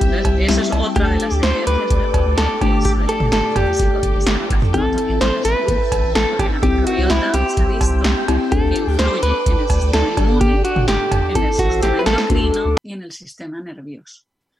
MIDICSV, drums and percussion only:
0, 0, Header, 1, 2, 480
1, 0, Start_track
1, 0, Tempo, 472441
1, 975, Time_signature, 4, 2, 24, 8
1, 12982, End_track
2, 0, Start_track
2, 0, Title_t, "Drums"
2, 13, Note_on_c, 9, 36, 104
2, 13, Note_on_c, 9, 42, 81
2, 115, Note_off_c, 9, 36, 0
2, 115, Note_off_c, 9, 42, 0
2, 252, Note_on_c, 9, 56, 64
2, 253, Note_on_c, 9, 36, 77
2, 253, Note_on_c, 9, 42, 83
2, 353, Note_off_c, 9, 56, 0
2, 354, Note_off_c, 9, 36, 0
2, 355, Note_off_c, 9, 42, 0
2, 492, Note_on_c, 9, 38, 122
2, 493, Note_on_c, 9, 42, 81
2, 594, Note_off_c, 9, 38, 0
2, 595, Note_off_c, 9, 42, 0
2, 735, Note_on_c, 9, 56, 70
2, 736, Note_on_c, 9, 42, 68
2, 837, Note_off_c, 9, 56, 0
2, 838, Note_off_c, 9, 42, 0
2, 974, Note_on_c, 9, 42, 74
2, 975, Note_on_c, 9, 36, 122
2, 1076, Note_off_c, 9, 42, 0
2, 1077, Note_off_c, 9, 36, 0
2, 1217, Note_on_c, 9, 42, 80
2, 1319, Note_off_c, 9, 42, 0
2, 1452, Note_on_c, 9, 38, 111
2, 1458, Note_on_c, 9, 42, 69
2, 1554, Note_off_c, 9, 38, 0
2, 1560, Note_off_c, 9, 42, 0
2, 1696, Note_on_c, 9, 42, 83
2, 1798, Note_off_c, 9, 42, 0
2, 1935, Note_on_c, 9, 36, 103
2, 1935, Note_on_c, 9, 42, 81
2, 2036, Note_off_c, 9, 36, 0
2, 2037, Note_off_c, 9, 42, 0
2, 2174, Note_on_c, 9, 36, 77
2, 2174, Note_on_c, 9, 56, 66
2, 2176, Note_on_c, 9, 42, 78
2, 2276, Note_off_c, 9, 36, 0
2, 2276, Note_off_c, 9, 56, 0
2, 2277, Note_off_c, 9, 42, 0
2, 2414, Note_on_c, 9, 38, 118
2, 2415, Note_on_c, 9, 42, 83
2, 2515, Note_off_c, 9, 38, 0
2, 2516, Note_off_c, 9, 42, 0
2, 2655, Note_on_c, 9, 36, 107
2, 2656, Note_on_c, 9, 56, 69
2, 2657, Note_on_c, 9, 42, 69
2, 2757, Note_off_c, 9, 36, 0
2, 2757, Note_off_c, 9, 56, 0
2, 2759, Note_off_c, 9, 42, 0
2, 2895, Note_on_c, 9, 36, 119
2, 2895, Note_on_c, 9, 42, 74
2, 2996, Note_off_c, 9, 42, 0
2, 2997, Note_off_c, 9, 36, 0
2, 3138, Note_on_c, 9, 42, 81
2, 3239, Note_off_c, 9, 42, 0
2, 3254, Note_on_c, 9, 47, 92
2, 3355, Note_off_c, 9, 47, 0
2, 3373, Note_on_c, 9, 38, 113
2, 3378, Note_on_c, 9, 42, 70
2, 3474, Note_off_c, 9, 38, 0
2, 3480, Note_off_c, 9, 42, 0
2, 3614, Note_on_c, 9, 45, 101
2, 3614, Note_on_c, 9, 56, 72
2, 3616, Note_on_c, 9, 42, 82
2, 3715, Note_off_c, 9, 45, 0
2, 3715, Note_off_c, 9, 56, 0
2, 3718, Note_off_c, 9, 42, 0
2, 3854, Note_on_c, 9, 36, 105
2, 3855, Note_on_c, 9, 42, 85
2, 3956, Note_off_c, 9, 36, 0
2, 3957, Note_off_c, 9, 42, 0
2, 4094, Note_on_c, 9, 36, 79
2, 4095, Note_on_c, 9, 42, 80
2, 4195, Note_off_c, 9, 36, 0
2, 4197, Note_off_c, 9, 42, 0
2, 4334, Note_on_c, 9, 38, 121
2, 4334, Note_on_c, 9, 42, 85
2, 4435, Note_off_c, 9, 38, 0
2, 4436, Note_off_c, 9, 42, 0
2, 4575, Note_on_c, 9, 36, 103
2, 4577, Note_on_c, 9, 42, 68
2, 4677, Note_off_c, 9, 36, 0
2, 4679, Note_off_c, 9, 42, 0
2, 4695, Note_on_c, 9, 45, 103
2, 4797, Note_off_c, 9, 45, 0
2, 4816, Note_on_c, 9, 36, 116
2, 4816, Note_on_c, 9, 42, 73
2, 4917, Note_off_c, 9, 36, 0
2, 4917, Note_off_c, 9, 42, 0
2, 5058, Note_on_c, 9, 42, 79
2, 5159, Note_off_c, 9, 42, 0
2, 5293, Note_on_c, 9, 38, 115
2, 5299, Note_on_c, 9, 42, 69
2, 5395, Note_off_c, 9, 38, 0
2, 5401, Note_off_c, 9, 42, 0
2, 5536, Note_on_c, 9, 42, 85
2, 5638, Note_off_c, 9, 42, 0
2, 5774, Note_on_c, 9, 36, 105
2, 5775, Note_on_c, 9, 42, 84
2, 5876, Note_off_c, 9, 36, 0
2, 5877, Note_off_c, 9, 42, 0
2, 6013, Note_on_c, 9, 36, 82
2, 6013, Note_on_c, 9, 56, 65
2, 6014, Note_on_c, 9, 42, 81
2, 6114, Note_off_c, 9, 56, 0
2, 6115, Note_off_c, 9, 36, 0
2, 6116, Note_off_c, 9, 42, 0
2, 6252, Note_on_c, 9, 38, 123
2, 6253, Note_on_c, 9, 42, 87
2, 6354, Note_off_c, 9, 38, 0
2, 6354, Note_off_c, 9, 42, 0
2, 6495, Note_on_c, 9, 36, 104
2, 6496, Note_on_c, 9, 56, 69
2, 6497, Note_on_c, 9, 42, 69
2, 6596, Note_off_c, 9, 36, 0
2, 6598, Note_off_c, 9, 56, 0
2, 6599, Note_off_c, 9, 42, 0
2, 6735, Note_on_c, 9, 36, 120
2, 6735, Note_on_c, 9, 42, 76
2, 6837, Note_off_c, 9, 36, 0
2, 6837, Note_off_c, 9, 42, 0
2, 6977, Note_on_c, 9, 42, 79
2, 7079, Note_off_c, 9, 42, 0
2, 7211, Note_on_c, 9, 38, 114
2, 7217, Note_on_c, 9, 42, 68
2, 7313, Note_off_c, 9, 38, 0
2, 7319, Note_off_c, 9, 42, 0
2, 7454, Note_on_c, 9, 42, 87
2, 7556, Note_off_c, 9, 42, 0
2, 7693, Note_on_c, 9, 36, 106
2, 7693, Note_on_c, 9, 42, 80
2, 7795, Note_off_c, 9, 36, 0
2, 7795, Note_off_c, 9, 42, 0
2, 7933, Note_on_c, 9, 36, 83
2, 7933, Note_on_c, 9, 56, 65
2, 7934, Note_on_c, 9, 42, 81
2, 8034, Note_off_c, 9, 56, 0
2, 8035, Note_off_c, 9, 36, 0
2, 8036, Note_off_c, 9, 42, 0
2, 8172, Note_on_c, 9, 38, 123
2, 8173, Note_on_c, 9, 42, 86
2, 8274, Note_off_c, 9, 38, 0
2, 8275, Note_off_c, 9, 42, 0
2, 8415, Note_on_c, 9, 56, 69
2, 8417, Note_on_c, 9, 42, 66
2, 8517, Note_off_c, 9, 56, 0
2, 8518, Note_off_c, 9, 42, 0
2, 8654, Note_on_c, 9, 42, 73
2, 8655, Note_on_c, 9, 36, 122
2, 8756, Note_off_c, 9, 36, 0
2, 8756, Note_off_c, 9, 42, 0
2, 8897, Note_on_c, 9, 42, 81
2, 8999, Note_off_c, 9, 42, 0
2, 9132, Note_on_c, 9, 38, 113
2, 9138, Note_on_c, 9, 42, 71
2, 9233, Note_off_c, 9, 38, 0
2, 9239, Note_off_c, 9, 42, 0
2, 9375, Note_on_c, 9, 42, 83
2, 9477, Note_off_c, 9, 42, 0
2, 9614, Note_on_c, 9, 36, 105
2, 9615, Note_on_c, 9, 42, 86
2, 9716, Note_off_c, 9, 36, 0
2, 9717, Note_off_c, 9, 42, 0
2, 9853, Note_on_c, 9, 36, 82
2, 9853, Note_on_c, 9, 56, 69
2, 9854, Note_on_c, 9, 42, 81
2, 9954, Note_off_c, 9, 56, 0
2, 9955, Note_off_c, 9, 36, 0
2, 9956, Note_off_c, 9, 42, 0
2, 10093, Note_on_c, 9, 38, 117
2, 10094, Note_on_c, 9, 42, 86
2, 10194, Note_off_c, 9, 38, 0
2, 10195, Note_off_c, 9, 42, 0
2, 10334, Note_on_c, 9, 36, 105
2, 10335, Note_on_c, 9, 56, 68
2, 10336, Note_on_c, 9, 42, 67
2, 10436, Note_off_c, 9, 36, 0
2, 10437, Note_off_c, 9, 56, 0
2, 10438, Note_off_c, 9, 42, 0
2, 10575, Note_on_c, 9, 36, 115
2, 10575, Note_on_c, 9, 42, 75
2, 10677, Note_off_c, 9, 36, 0
2, 10677, Note_off_c, 9, 42, 0
2, 10817, Note_on_c, 9, 42, 80
2, 10919, Note_off_c, 9, 42, 0
2, 10933, Note_on_c, 9, 47, 92
2, 11034, Note_off_c, 9, 47, 0
2, 11052, Note_on_c, 9, 38, 109
2, 11057, Note_on_c, 9, 42, 70
2, 11153, Note_off_c, 9, 38, 0
2, 11159, Note_off_c, 9, 42, 0
2, 11292, Note_on_c, 9, 45, 99
2, 11292, Note_on_c, 9, 56, 72
2, 11295, Note_on_c, 9, 42, 85
2, 11394, Note_off_c, 9, 45, 0
2, 11394, Note_off_c, 9, 56, 0
2, 11396, Note_off_c, 9, 42, 0
2, 11534, Note_on_c, 9, 36, 105
2, 11535, Note_on_c, 9, 42, 83
2, 11635, Note_off_c, 9, 36, 0
2, 11636, Note_off_c, 9, 42, 0
2, 11773, Note_on_c, 9, 36, 82
2, 11775, Note_on_c, 9, 42, 81
2, 11875, Note_off_c, 9, 36, 0
2, 11876, Note_off_c, 9, 42, 0
2, 12014, Note_on_c, 9, 42, 83
2, 12015, Note_on_c, 9, 38, 60
2, 12116, Note_off_c, 9, 42, 0
2, 12117, Note_off_c, 9, 38, 0
2, 12254, Note_on_c, 9, 38, 92
2, 12256, Note_on_c, 9, 42, 70
2, 12356, Note_off_c, 9, 38, 0
2, 12358, Note_off_c, 9, 42, 0
2, 12375, Note_on_c, 9, 38, 96
2, 12477, Note_off_c, 9, 38, 0
2, 12495, Note_on_c, 9, 36, 110
2, 12496, Note_on_c, 9, 42, 71
2, 12597, Note_off_c, 9, 36, 0
2, 12597, Note_off_c, 9, 42, 0
2, 12738, Note_on_c, 9, 42, 75
2, 12840, Note_off_c, 9, 42, 0
2, 12982, End_track
0, 0, End_of_file